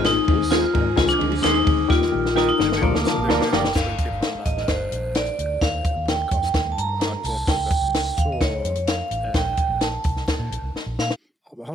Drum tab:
CC |----------------|----------------|x---------------|----------------|
RD |x-x-x-x-x-xxxxx-|----------------|----------------|----------------|
HH |----------------|----------------|--x-x-x-x-x-xxx-|x-x-x-x-x-x-x-x-|
SD |o---o---o---o---|oo-oo-oo-oo-oooo|o---o--oo---o---|o---o--oo---o---|
BD |--o---o-o-----o-|o-------o-------|o-o---o-o-------|o-o---o-o-------|

CC |----------------|----------------|
RD |----------------|----------------|
HH |x-x-x-x-x-xxx-x-|x-x-x-x-x-x-----|
SD |o---o---o---o---|o---o--oo---o-oo|
BD |o-o---o-o-------|o-o---o-o-------|